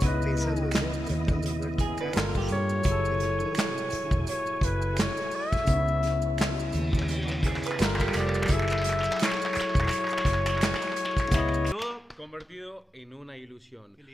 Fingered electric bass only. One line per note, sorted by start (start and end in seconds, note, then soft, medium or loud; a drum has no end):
0.03 1.04 C#2 loud
1.10 1.96 D#2 medium
2.16 2.32 G1 loud
2.36 2.48 G1 medium
2.51 2.80 G2 loud
2.86 3.43 F#1 medium
3.93 muted fingered electric bass stroke soft
4.12 4.24 E1 medium
4.62 5.08 F#1 medium
5.68 6.70 C#2 medium
6.74 7.61 D#2 loud
7.80 8.09 G1 loud
8.15 8.44 F1 medium
8.50 9.08 F#1 medium
9.57 muted fingered electric bass stroke soft
9.76 9.88 E1 medium
10.26 10.72 F#1 medium
11.32 11.72 C#2 loud